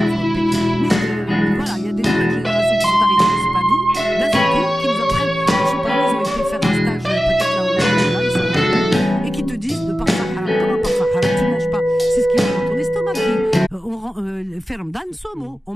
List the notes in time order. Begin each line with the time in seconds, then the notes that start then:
Already playing: E1 G#3 D4 E4 F#4
0.51 E1, snare, closed hi-hat
0.89 E1 G#3 D4 F#4, snare, closed hi-hat
1.27 E3 G#3 D4 F#4
1.66 closed hi-hat
2.04 E1 E3 G#3 D4 F#4, kick, closed hi-hat
2.46 E5
2.81 C6, closed hi-hat
3.17 E1 G#3 D4 F#4, snare, closed hi-hat
3.94 G#3 D4 F#4 E5, closed hi-hat
4.33 A1 A3 B3 C#4 G4 B4 C#5, kick, closed hi-hat
5.09 A1, kick, closed hi-hat
5.47 A1 C#4 G4 B4, snare, closed hi-hat
5.86 A3 C#4 G4 B4
6.25 snare, closed hi-hat
6.62 E1 E3 F#3 G#3 D4 E4 F#4, kick, closed hi-hat
7.05 E5
7.40 C#5, closed hi-hat
7.77 E1 G#3 D4 F#4, snare
7.82 B4
7.97 snare
8.35 mid tom
8.53 G#3 D4 F#4 A4, mid tom
8.73 floor tom
8.91 A1 A2 G3 B3 C#4, kick, closed hi-hat
9.69 A1 E4, closed hi-hat
10.06 A1 G3 B3 C#4 F#4, snare, closed hi-hat
10.45 A2 G3 B3 C#4 A4
10.81 A#4, closed hi-hat
10.86 B4, snare
11.22 A1 A2 G3 B3 C#4, kick, closed hi-hat
12.00 closed hi-hat
12.37 A1 G3 B3 C#4, snare, closed hi-hat
13.14 G3 B3 C#4 A4, closed hi-hat
13.53 D2 D3 F#3 C4 E4 F#4, kick, closed hi-hat
13.57 E4